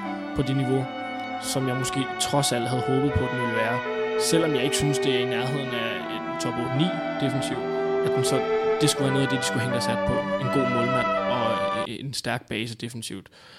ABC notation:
X:1
M:4/4
L:1/8
Q:1/4=82
K:Em
V:1 name="Violin"
f2 f2 f4 | f8 | g4 g4 | [K:G] g2 a b3 g2 |]
V:2 name="Violin"
f2 f2 f4 | ^d8 | e4 e4 | [K:G] d e d2 B2 B2 |]
V:3 name="Viola"
D2 C2 F2 z A | B2 A2 G3 F | E2 D2 G2 A2 | [K:G] B2 d2 e2 d2 |]
V:4 name="Cello" clef=bass
A,,8 | B,,6 ^D,,2 | E,,8 | [K:G] G,,8 |]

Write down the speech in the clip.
på det niveau, som jeg måske trods alt havde håbet på, at den ville være. Selvom jeg ikke synes, det er i nærheden af et top 8-9 defensiv, at den så, det skulle være noget af det, de skulle hænge deres sat på. En god målmand og en stærk base defensivt.